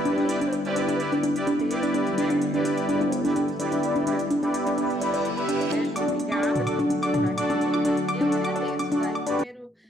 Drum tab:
HH |xxxxxxxxxxxxxxxx|xxxxxxxxxxxxxxxx|xxxxxxxxxxxxxxxx|xxxxxxxxxxxxxxxx|
T2 |----------------|----------------|----------------|-------o----o---|
CG |----------------|----------------|----------------|-----o----o----o|

HH |xxxxxxxxxxxxxxxx|
T2 |----------------|
CG |-----o----o----o|